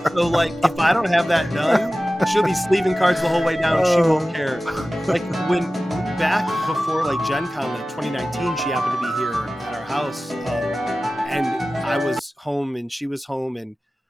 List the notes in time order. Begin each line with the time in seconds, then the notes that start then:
Already playing: G3 D4 E4 B4
0.06 pandeiro, shaker, surdo
0.22 D3, pandeiro, shaker, surdo
0.37 D4 E4 B4, pandeiro, tamborim, shaker
0.50 pandeiro
0.63 pandeiro, shaker, surdo
0.79 A2 G3 C#4 E4, pandeiro, tamborim, shaker, surdo
0.94 pandeiro, shaker
1.06 pandeiro, shaker
1.19 G3 C#4 E4, pandeiro, tamborim, shaker, surdo
1.35 E3 C#5, pandeiro, tamborim, shaker, surdo
1.50 G3 C#4 E4, pandeiro, shaker
1.62 E5, pandeiro, shaker
1.76 pandeiro, tamborim, shaker, surdo
1.92 D3 F#3 A3 D4 A5, pandeiro, shaker, surdo
1.96 G5
2.07 pandeiro, tamborim, shaker
2.19 F#3 A3 D4 A5, pandeiro, tamborim
2.33 pandeiro, shaker, surdo
2.49 A2 G5, pandeiro, shaker, surdo
2.64 F#3 A3 D4, pandeiro, tamborim, shaker
2.76 F#5, pandeiro, shaker
2.89 E5, pandeiro, shaker, surdo
3.06 A2 E3 A3 C#4, pandeiro, tamborim, shaker, surdo
3.21 pandeiro, shaker
3.34 pandeiro, shaker
3.47 pandeiro, tamborim, shaker, surdo
3.62 E3 A3 C#4, pandeiro, tamborim, shaker, surdo
3.78 pandeiro, shaker
3.91 pandeiro, shaker, surdo
4.03 E3 A3 C#4, pandeiro, tamborim, shaker, surdo
4.20 A2, pandeiro, shaker, surdo
4.35 pandeiro, tamborim, shaker
4.47 E3 A3 C#4, pandeiro, tamborim, shaker
4.60 pandeiro, shaker, surdo
4.77 E3, pandeiro, shaker, surdo
4.92 E3 A3 C#4, pandeiro, tamborim, shaker
5.04 pandeiro, shaker
5.17 F#3 A3 C#4, pandeiro, shaker, surdo
5.33 D3 D4 A4 C#5 F#5, pandeiro, tamborim, shaker, surdo
5.48 A4 C#5 F#5, pandeiro, shaker
5.61 muted cavaquinho stroke, pandeiro, shaker
5.74 F#3 A3 C#4, pandeiro, tamborim, shaker, surdo
5.90 A2 F#5, pandeiro, tamborim, shaker, surdo
6.05 F#3 A3 C#4 A4 C#5 F#5, pandeiro, shaker
6.18 D4 A4 C#5 F#5 A5, pandeiro, shaker, surdo
6.31 A4 C#5 F#5, pandeiro, tamborim, shaker, surdo
6.48 C#3 G3 A3 E4 G4 A4 C#5 G5 C#6, pandeiro, shaker, surdo
6.62 A4 C#5 G5, pandeiro, tamborim, shaker
6.74 G3 A3 E4 D6, muted cavaquinho stroke, pandeiro, tamborim
6.88 A4 C#5 G5, pandeiro, shaker, surdo
7.04 C#3 E6, pandeiro, shaker, surdo
7.08 C#6
7.19 G3 A3 E4 A4 C#5 G5, pandeiro, tamborim, shaker
7.31 G4 A4 C#5 G5, pandeiro
7.45 A4 C#5 G5, pandeiro, shaker, surdo
7.61 D3 A3 C4 D4 F#4 C5 D5 F#5, pandeiro, tamborim, shaker, surdo
7.76 C5 D5 F#5, pandeiro, shaker
7.89 muted cavaquinho stroke, pandeiro, shaker
8.02 A3 C4 F#4, pandeiro, tamborim, shaker, surdo
8.18 A2 A5, pandeiro, tamborim, shaker, surdo
8.33 A3 C4 F#4 C5 D5 F#5, pandeiro, shaker
8.45 D4 C5 D5 F#5 C6, pandeiro, surdo
8.58 C5 D5 F#5, pandeiro, tamborim, shaker, surdo
8.75 D3 G3 B3 F#4 G4 B4 D5 D6, pandeiro, shaker, surdo
8.90 G4 B4 D5, pandeiro, tamborim, shaker
9.02 G3 B3 F#4 F#6, muted cavaquinho stroke, pandeiro, tamborim, shaker
9.07 E6
9.16 G4 B4 D5, pandeiro, shaker, surdo
9.32 D3 D6, pandeiro, shaker, surdo
9.47 G3 B3 F#4 G4 B4 D5, pandeiro, tamborim, shaker
9.59 F#4 G4 B4 D5, pandeiro, shaker
9.73 G4 B4 D5, pandeiro, shaker, surdo
9.89 E3 B3 D4 E4 G4 B4 D5, pandeiro, tamborim, shaker, surdo
10.04 G4 B4 D5, pandeiro, shaker
10.17 muted cavaquinho stroke, pandeiro
10.29 B3 D4 G4, pandeiro, tamborim, shaker, surdo
10.46 B2 D5 E5, pandeiro, tamborim, shaker, surdo
10.61 B3 D4 G4 B4 D5, pandeiro, shaker
10.73 E4 G4 B4 D5 F#5, pandeiro, shaker, surdo
10.86 G3 C#4 E4 G4 B4 D5, pandeiro, tamborim, shaker, surdo
11.02 A2 E4 A4 C#5 G5 A5, pandeiro, shaker, surdo
11.17 A4 C#5 G5 A5, pandeiro, tamborim, shaker
11.30 G3 C#4 E4 G5, muted cavaquinho stroke, pandeiro, tamborim, shaker
11.43 A4 C#5 G5, pandeiro, shaker, surdo
11.59 E3 F#5, pandeiro, shaker, surdo
11.73 G3 C#4 E4 A4 C#5 E5 G5, pandeiro, tamborim, shaker
11.86 E4 A4 C#5 D5 G5, pandeiro
12.00 A4 C#5 G5, pandeiro, shaker, surdo
12.16 A5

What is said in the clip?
So like, if I don't have that done, she'll be sleeving cards the whole way down. She won't Oh. care. Like when back before like Gen Con, like 2019, she happened to be here at our house, um, and I was home and she was home, and